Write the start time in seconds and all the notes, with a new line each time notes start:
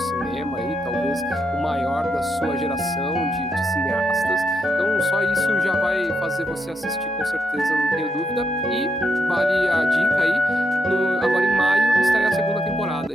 Already playing: F2 B3 C#4 B4 C#5
0.21 B3 C#4 G#5
0.57 F3 C#5
0.93 B3 C#4 D5
1.30 F2 C#5 F5
1.68 B3
2.04 B3 C#4 B4
2.41 B3 C#4 C#5 G#5
2.79 F3 F5
3.15 B3 C#4 F#5
3.52 F#2 E5 A5
3.89 A3 D5
4.25 A3 C#4 E5
4.63 A3 C#4 D5 F#5
4.99 C#3 C#5
5.37 A3 C#4 C#5
5.73 A3 D5
6.09 C#3 C#5
6.47 A3 C#4 B4
6.83 A3 C#4 C#5 G#5
7.20 A3 F#5
7.56 A3 C#4 A5
7.91 D3 B4 G#5
8.29 B3
8.64 B3 F#4 C#5
9.01 B3 F#4 F#5
9.37 D4 D5
9.74 B3 F#4 E5
10.11 D3 D5
10.48 B3
10.84 B3 F#4 C#5
11.22 B3 F#4 B4 A5
11.59 D4
11.95 B3 F#4 C#5
12.32 E3 D5 G#5
12.69 B3
13.03 G#4 E5